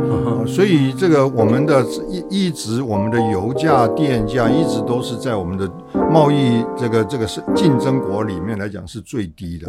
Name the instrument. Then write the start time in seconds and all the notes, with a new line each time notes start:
upright piano
Already playing: C3 D#3 A#3 D4 D5
1.39 A#3 D4 D#4
1.44 G4 C5
2.94 D5 A#5
3.17 A#4 G5
3.55 G4 D#5
3.69 A#3 D#4 F4 G4 C#5
4.43 D3 A3 C4
4.48 E4 F#4 B4
5.95 G3 C4 D4
6.00 F4 A4
7.47 G3 C4 D4
7.53 D#4 A#4